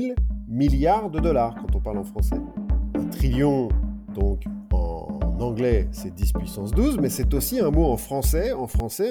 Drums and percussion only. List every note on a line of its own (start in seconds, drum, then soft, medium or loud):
0.17 kick loud
0.30 high conga soft
0.68 kick loud
0.68 high conga medium
0.93 high conga soft
1.18 kick loud
1.31 high conga medium
1.56 high conga soft
1.69 kick loud
1.94 high conga medium
2.19 kick loud
2.19 high conga soft
2.57 high conga medium
2.70 kick loud
2.82 high conga soft
3.20 kick loud
3.20 high conga medium
3.45 high conga soft
3.70 kick loud
3.83 high conga medium
4.08 high conga soft
4.21 kick loud
4.46 high conga medium
4.71 kick loud
4.71 high conga soft
5.09 high conga medium
5.22 kick loud
5.34 high conga soft
5.72 kick loud
5.72 high conga medium
5.97 high conga soft
6.22 kick loud
6.35 high conga medium
6.60 high conga soft
6.73 kick loud
6.98 high conga medium
7.23 kick loud
7.23 high conga soft
7.61 high conga medium
7.74 kick loud
7.86 high conga soft
8.24 kick loud
8.37 high conga soft
8.75 kick loud
8.75 high conga medium